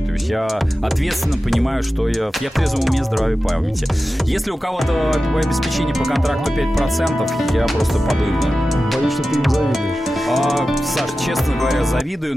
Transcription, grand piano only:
4.79 C3 E3 A3
4.83 B3
5.41 C3 E3 A3
5.45 B3
7.06 B2 E3 A3 B3
7.88 B2 E3 A3
7.92 D4
8.08 C3 E3 A3
8.12 B3
8.69 C3 E3 A3 B3
10.34 C3 F3 A3 C4
11.16 C3 F3 A3 B3
11.37 C3 E3 A3
11.41 B3

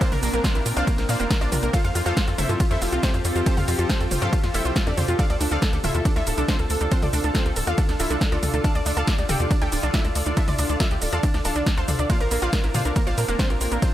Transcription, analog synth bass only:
0.12 A#1
0.23 A#1
0.33 A#1
0.55 A#1
0.66 A#2
0.77 C2
0.98 A#1
1.09 A#2
1.20 F1
1.41 A#1
1.52 A#1
1.63 A#1
1.84 F2
1.95 F2
2.06 F2
2.28 F2
2.38 F1
2.49 G2
2.71 F2
2.81 F1
2.92 C2
3.14 F2
3.25 F2
3.35 F2
3.57 F2
3.68 F2
3.79 F2
4.00 F2
4.11 F1
4.22 G2
4.43 F2
4.54 F1
4.65 C2
4.87 F2
4.97 F2
5.08 F2
5.30 D2
5.41 D2
5.51 D2
5.73 D2
5.84 D1
5.95 E2
6.16 D2
6.27 D1
6.38 C2
6.59 D2
6.70 D2
6.81 D2
7.03 D2
7.13 D2
7.24 D2
7.46 D2
7.56 D1
7.67 E2
7.89 D2
7.99 D1
8.10 C2
8.32 D2
8.43 D2
8.53 D2
8.75 D2
8.86 D2
8.97 D2
9.18 D2
9.29 D1
9.40 E2
9.62 D2
9.72 D1
9.83 C2
10.05 D2
10.15 D2
10.26 D2
10.48 D2
10.59 D2
10.69 D2
10.91 D2
11.02 D1
11.13 E2
11.34 D2
11.45 D1
11.56 C2
11.77 D2
11.88 D2
11.99 D2
12.20 A#1
12.31 A#1
12.42 A#1
12.64 A#1
12.75 A#2
12.85 C2
13.07 A#1
13.18 A#2
13.28 F1
13.50 A#1
13.61 A#1
13.72 A#1

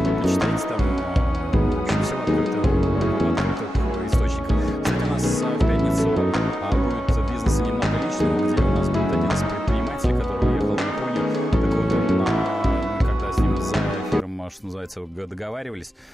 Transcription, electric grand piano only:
0.05 F#3 B3 C#4 E4 A4
0.23 F#3 B3 C#4 E4 A4
1.53 F#3 G#3 B3 D#4 G#4
2.27 F#3 G#3 B3 D#4 G#4
2.64 F#3 A3 C#4 E4 G#4
3.00 F#3 A3 C#4 E4 G#4
3.19 F#3 A3 C#4 E4 G#4
4.49 D#3 A3 B3 C#4 G#4
5.23 D#3 A3 B3 C#4 G#4
5.60 F#3 B3 C#4 E4 A4
5.97 F#3 B3 C#4 E4 A4
6.16 F#3 B3 C#4 E4 A4
7.45 F#3 G#3 B3 D#4 G#4
8.19 F#3 G#3 B3 D#4 G#4
8.56 F#3 A3 C#4 E4 G#4
8.93 F#3 A3 C#4 E4 G#4
9.12 F#3 A3 C#4 E4 G#4
10.41 D#3 A3 B3 C#4 G#4
11.15 D#3 A3 B3 C#4 G#4
11.52 F#3 B3 C#4 E4 A4
11.90 F#3 B3 C#4 E4 A4
12.08 F#3 B3 C#4 E4 A4
13.38 F#3 G#3 B3 D#4 G#4
14.12 F#3 G#3 B3 D#4 G#4

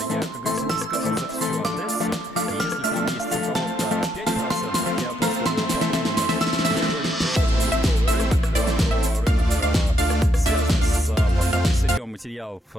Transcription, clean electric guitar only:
0.09 A2 E3 A3 C4 A4
0.45 A2 E3 A3 C4 A4
0.69 A2 E3 A3 C4 A4
1.04 A2 E3 A3 C4 A4
1.40 E3 A3 C4 A4
1.64 F3 A3 D4 A4
2.00 F3 A3 D4 A4
2.35 F3 A3 D4 A4
2.59 F3 A3 D4 A4
2.95 F3 A3 D4 A4
3.31 F3 A3 D4 A4
3.54 F3 A3 C4 A4
3.90 F3 A3 C4 A4
4.26 F3 A3 C4 A4
4.50 F3 A3 C4 A4
4.86 F3 A3 C4 A4
5.21 F3 A3 C4 A4
5.45 E3 A3 C4 A4
5.80 E3 A3 C4 A4
5.92 E3 A3 C4 A4
6.28 E3 A3 C4 A4
6.40 E3 A3 C4 A4
6.64 E3 A3 C4 A4

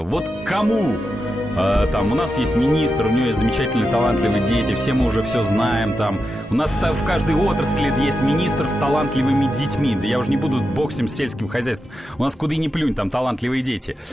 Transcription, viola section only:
0.11 B4 D#5
1.75 A#4
3.37 C5 D#5
5.00 C#5 E5
6.65 D#4 B4

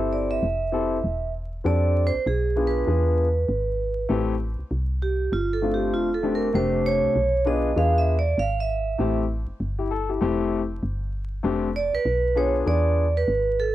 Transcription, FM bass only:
Already playing: G1
0.43 F1
1.04 E1
1.65 F2
2.14 B1
2.26 B1
2.87 E2
3.48 G#1
4.10 A1
4.59 C2
4.71 C2
5.32 G1
5.93 E1
6.54 F1
7.03 B1
7.15 B1
7.76 E2
8.38 G#1
8.99 A1
9.48 G1
9.60 G1
10.21 F1
10.83 G1
11.44 F1
11.93 B1
12.05 B1
12.66 E2
13.28 G#1

